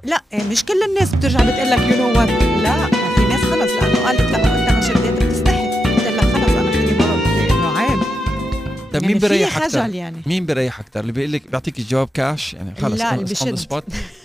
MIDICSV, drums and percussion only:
0, 0, Header, 1, 2, 480
1, 0, Start_track
1, 0, Tempo, 510204
1, 1304, Time_signature, 4, 2, 24, 8
1, 11021, End_track
2, 0, Start_track
2, 0, Title_t, "Drums"
2, 355, Note_on_c, 9, 38, 48
2, 450, Note_off_c, 9, 38, 0
2, 944, Note_on_c, 9, 45, 63
2, 1038, Note_off_c, 9, 45, 0
2, 1066, Note_on_c, 9, 43, 86
2, 1160, Note_off_c, 9, 43, 0
2, 1188, Note_on_c, 9, 43, 70
2, 1282, Note_off_c, 9, 43, 0
2, 1306, Note_on_c, 9, 49, 76
2, 1307, Note_on_c, 9, 36, 98
2, 1400, Note_off_c, 9, 49, 0
2, 1401, Note_off_c, 9, 36, 0
2, 1431, Note_on_c, 9, 42, 30
2, 1525, Note_off_c, 9, 42, 0
2, 1551, Note_on_c, 9, 42, 70
2, 1645, Note_off_c, 9, 42, 0
2, 1667, Note_on_c, 9, 42, 48
2, 1761, Note_off_c, 9, 42, 0
2, 1793, Note_on_c, 9, 38, 100
2, 1887, Note_off_c, 9, 38, 0
2, 2019, Note_on_c, 9, 42, 72
2, 2024, Note_on_c, 9, 36, 75
2, 2113, Note_off_c, 9, 42, 0
2, 2118, Note_off_c, 9, 36, 0
2, 2143, Note_on_c, 9, 42, 44
2, 2237, Note_off_c, 9, 42, 0
2, 2263, Note_on_c, 9, 36, 76
2, 2263, Note_on_c, 9, 42, 74
2, 2357, Note_off_c, 9, 36, 0
2, 2358, Note_off_c, 9, 42, 0
2, 2495, Note_on_c, 9, 42, 69
2, 2590, Note_off_c, 9, 42, 0
2, 2620, Note_on_c, 9, 42, 40
2, 2630, Note_on_c, 9, 38, 29
2, 2714, Note_off_c, 9, 42, 0
2, 2724, Note_off_c, 9, 38, 0
2, 2749, Note_on_c, 9, 38, 105
2, 2843, Note_off_c, 9, 38, 0
2, 2869, Note_on_c, 9, 42, 27
2, 2963, Note_off_c, 9, 42, 0
2, 2983, Note_on_c, 9, 36, 95
2, 2985, Note_on_c, 9, 42, 69
2, 3078, Note_off_c, 9, 36, 0
2, 3079, Note_off_c, 9, 42, 0
2, 3106, Note_on_c, 9, 42, 45
2, 3200, Note_off_c, 9, 42, 0
2, 3223, Note_on_c, 9, 42, 87
2, 3317, Note_off_c, 9, 42, 0
2, 3466, Note_on_c, 9, 42, 68
2, 3560, Note_off_c, 9, 42, 0
2, 3579, Note_on_c, 9, 42, 48
2, 3673, Note_off_c, 9, 42, 0
2, 3703, Note_on_c, 9, 38, 98
2, 3797, Note_off_c, 9, 38, 0
2, 3821, Note_on_c, 9, 42, 29
2, 3916, Note_off_c, 9, 42, 0
2, 3935, Note_on_c, 9, 42, 66
2, 3939, Note_on_c, 9, 36, 77
2, 4029, Note_off_c, 9, 42, 0
2, 4033, Note_off_c, 9, 36, 0
2, 4055, Note_on_c, 9, 42, 39
2, 4149, Note_off_c, 9, 42, 0
2, 4177, Note_on_c, 9, 36, 83
2, 4180, Note_on_c, 9, 42, 73
2, 4272, Note_off_c, 9, 36, 0
2, 4274, Note_off_c, 9, 42, 0
2, 4302, Note_on_c, 9, 42, 33
2, 4396, Note_off_c, 9, 42, 0
2, 4408, Note_on_c, 9, 42, 72
2, 4420, Note_on_c, 9, 36, 84
2, 4502, Note_off_c, 9, 42, 0
2, 4514, Note_off_c, 9, 36, 0
2, 4531, Note_on_c, 9, 42, 42
2, 4541, Note_on_c, 9, 38, 30
2, 4625, Note_off_c, 9, 42, 0
2, 4636, Note_off_c, 9, 38, 0
2, 4658, Note_on_c, 9, 38, 109
2, 4752, Note_off_c, 9, 38, 0
2, 4895, Note_on_c, 9, 42, 60
2, 4897, Note_on_c, 9, 36, 75
2, 4990, Note_off_c, 9, 42, 0
2, 4991, Note_off_c, 9, 36, 0
2, 5018, Note_on_c, 9, 42, 43
2, 5112, Note_off_c, 9, 42, 0
2, 5133, Note_on_c, 9, 42, 89
2, 5136, Note_on_c, 9, 36, 96
2, 5227, Note_off_c, 9, 42, 0
2, 5230, Note_off_c, 9, 36, 0
2, 5258, Note_on_c, 9, 42, 32
2, 5352, Note_off_c, 9, 42, 0
2, 5382, Note_on_c, 9, 42, 64
2, 5476, Note_off_c, 9, 42, 0
2, 5494, Note_on_c, 9, 42, 44
2, 5588, Note_off_c, 9, 42, 0
2, 5620, Note_on_c, 9, 38, 104
2, 5714, Note_off_c, 9, 38, 0
2, 5737, Note_on_c, 9, 42, 33
2, 5831, Note_off_c, 9, 42, 0
2, 5850, Note_on_c, 9, 42, 68
2, 5854, Note_on_c, 9, 36, 87
2, 5944, Note_off_c, 9, 42, 0
2, 5948, Note_off_c, 9, 36, 0
2, 5972, Note_on_c, 9, 42, 44
2, 6066, Note_off_c, 9, 42, 0
2, 6094, Note_on_c, 9, 36, 83
2, 6100, Note_on_c, 9, 42, 81
2, 6188, Note_off_c, 9, 36, 0
2, 6194, Note_off_c, 9, 42, 0
2, 6329, Note_on_c, 9, 42, 72
2, 6423, Note_off_c, 9, 42, 0
2, 6458, Note_on_c, 9, 42, 47
2, 6468, Note_on_c, 9, 38, 30
2, 6552, Note_off_c, 9, 42, 0
2, 6562, Note_off_c, 9, 38, 0
2, 6583, Note_on_c, 9, 38, 109
2, 6677, Note_off_c, 9, 38, 0
2, 6697, Note_on_c, 9, 42, 31
2, 6791, Note_off_c, 9, 42, 0
2, 6818, Note_on_c, 9, 46, 67
2, 6913, Note_off_c, 9, 46, 0
2, 6937, Note_on_c, 9, 42, 46
2, 6940, Note_on_c, 9, 38, 32
2, 7031, Note_off_c, 9, 42, 0
2, 7034, Note_off_c, 9, 38, 0
2, 7049, Note_on_c, 9, 42, 88
2, 7054, Note_on_c, 9, 36, 93
2, 7143, Note_off_c, 9, 42, 0
2, 7148, Note_off_c, 9, 36, 0
2, 7175, Note_on_c, 9, 42, 33
2, 7269, Note_off_c, 9, 42, 0
2, 7296, Note_on_c, 9, 42, 63
2, 7390, Note_off_c, 9, 42, 0
2, 7410, Note_on_c, 9, 42, 44
2, 7417, Note_on_c, 9, 38, 34
2, 7504, Note_off_c, 9, 42, 0
2, 7511, Note_off_c, 9, 38, 0
2, 7539, Note_on_c, 9, 38, 100
2, 7633, Note_off_c, 9, 38, 0
2, 7773, Note_on_c, 9, 42, 74
2, 7776, Note_on_c, 9, 36, 82
2, 7867, Note_off_c, 9, 42, 0
2, 7870, Note_off_c, 9, 36, 0
2, 7895, Note_on_c, 9, 42, 42
2, 7989, Note_off_c, 9, 42, 0
2, 8018, Note_on_c, 9, 36, 88
2, 8024, Note_on_c, 9, 42, 76
2, 8112, Note_off_c, 9, 36, 0
2, 8118, Note_off_c, 9, 42, 0
2, 8252, Note_on_c, 9, 42, 73
2, 8346, Note_off_c, 9, 42, 0
2, 8380, Note_on_c, 9, 42, 44
2, 8390, Note_on_c, 9, 38, 32
2, 8474, Note_off_c, 9, 42, 0
2, 8484, Note_off_c, 9, 38, 0
2, 8509, Note_on_c, 9, 38, 50
2, 8603, Note_off_c, 9, 38, 0
2, 8629, Note_on_c, 9, 38, 49
2, 8723, Note_off_c, 9, 38, 0
2, 8747, Note_on_c, 9, 38, 76
2, 8841, Note_off_c, 9, 38, 0
2, 8870, Note_on_c, 9, 38, 74
2, 8965, Note_off_c, 9, 38, 0
2, 11021, End_track
0, 0, End_of_file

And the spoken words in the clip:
لا إيه، مش كل الناس بترجع بتقول لك you know what لا ما في ناس خلص لأنه قالت لا وأنت ما شديت بتستحي. بتقول لك خلص أنا خيي ما بدي عيب طب يعني مين بريح أكثر خجل يعني. مين بريح أكثر اللي بيقول لك بيعطيك الجواب كاش يعني خلص لا، اللي spot.